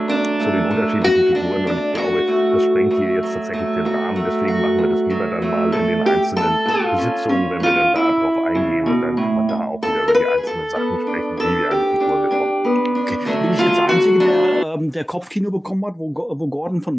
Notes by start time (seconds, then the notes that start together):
Already playing: F#3 A3
0.08 D2 D4
0.40 A3
0.71 A3
1.02 D2 F#4
1.35 D4
1.67 D4
1.96 D2 F#4
2.28 A3
2.90 D2 A3
3.23 F#3
3.53 A3
3.85 D2 F#4
4.16 A3
4.48 F#4
4.78 D2
5.10 F#3
5.42 A3
5.72 A2 A4
6.06 G4
6.37 A4
6.66 A2 F4
6.98 C#4
7.29 C#4
7.60 A2 F4
7.96 E4
8.55 C#3
8.86 B2
9.17 A2
9.49 G2
9.83 A4
10.08 A#4
10.15 B4
10.38 G#4
10.43 G2 A4
10.76 B3
11.07 D4
11.37 G2 A4
11.71 G4
12.00 D4
12.31 G2 D4
12.64 B3
12.95 D4
13.25 D2 D3 F#3 A3 D4
13.59 F4
13.89 F#4
14.20 D2 D4
14.51 E2